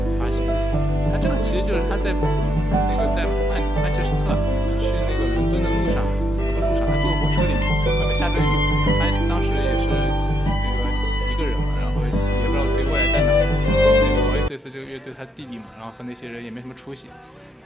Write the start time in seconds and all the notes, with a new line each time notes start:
Already playing: G1 G2 B3 B4
0.05 E4
0.22 E4 G4
0.38 B4
0.48 E5
0.55 E4
0.72 D3 D4 D5
0.89 B3
1.06 D3
1.22 G2 E4 C5
1.39 A3
1.49 D4
1.55 D4
1.73 E4 F#4 B4
1.89 A4
1.99 D4
2.06 D4
2.22 D3 E4 A4
2.39 A3
2.47 D4
2.56 D3
2.72 G2 F#5
2.89 B3
2.98 E5
3.05 D4
3.24 G4 B4
3.40 B4
3.50 G4
3.58 D4
3.76 D3 A4 D5
3.93 B3
4.02 G4
4.11 D3
4.29 G2 E4 D5
4.47 C4
4.65 E4
4.81 E4 A4 C5
5.00 C5
5.07 F#4
5.18 E4
5.34 E3 G4
5.52 C4
5.61 A4
5.70 E3
5.87 G1 G2 B4
6.04 D4
6.20 E4
6.37 G4 E5
6.55 D5
6.62 D5 E5
6.70 E4
6.87 D3 D5 B5
7.04 D4
7.21 D3
7.37 G2 C5 A5
7.53 D4
7.63 C6
7.70 D3
7.86 F#4 B4 D6
8.02 D5
8.20 D4
8.37 D3 A4 C6
8.54 D4
8.71 D3
8.86 G2 B4 B5
9.03 D4
9.13 G5
9.20 E4
9.37 G4
9.55 D5
9.64 C5
9.72 E4
9.90 D3 D5
10.08 D4
10.29 D3
10.46 G2 G5 B5
10.66 B3
10.84 D4
11.03 A4
11.21 B4
11.40 D4
11.58 D3
11.77 B3
11.95 D3
12.11 G1 G2 E4 G4 B4 D5
12.31 B3
12.48 E4
12.65 G4
12.83 B4
12.90 E5
12.99 E4
13.15 D3 D5
13.34 B3
13.40 B4
13.50 D3
13.66 G2 D4 F#4 C5
13.85 A3
14.02 D4
14.17 F#4 B4
14.35 A4